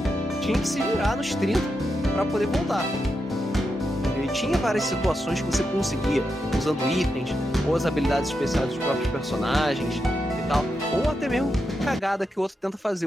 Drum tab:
HH |x-o-x-o-x-o-x-o-|x-o-x-o-x-o-x-o-|x-o-x-o-x-o---o-|x-o-x-o-x-o-x-o-|
CP |----x-------x---|----x-------x---|----x-------x---|----x-------x---|
SD |----o-------o---|----o--o----o---|----o-------o---|----o--o----o---|
BD |o---o---o---o---|o---o---o---o---|o---o---o---o---|o---o---o---o---|

HH |x-o-x-o-x-o-x-o-|x-o-x-o-x-o-----|
CP |----x-------x---|----x-----------|
SD |----o--o----o---|----o-------oooo|
BD |o---o---o---o---|o---o---o---o---|